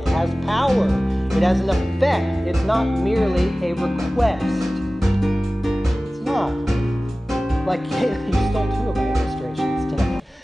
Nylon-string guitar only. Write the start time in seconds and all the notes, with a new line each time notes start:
0.06 F3 C4 E4 A4
0.67 G3 A#3 E4
0.89 C3
1.30 G3 A#3 E4
1.71 F3 C4 E4 A4
2.12 C4 E4 A4
2.54 C3
2.74 C4 E4 A4
3.16 F#3 C4
3.36 D3
3.77 F#3 C4 D#4
4.19 A2
4.40 F#3 C4 D#4
5.01 G3 D4 F4 A#4
5.22 D4 F4 A#4
5.63 D4 F4 A#4
5.85 D3
6.26 D4 F4 A#4
6.67 A#2 G#3 C#4 F4
7.29 C#4 G4 C5
7.49 D#3
7.91 C#4 G4 C5
8.33 G#3 C4 D#4 G4
8.54 C4 D#4 G4
8.95 C4 D#4 G4
9.16 D#3
9.57 C4 D#4 G4
9.98 G#2 F#3 C4 F4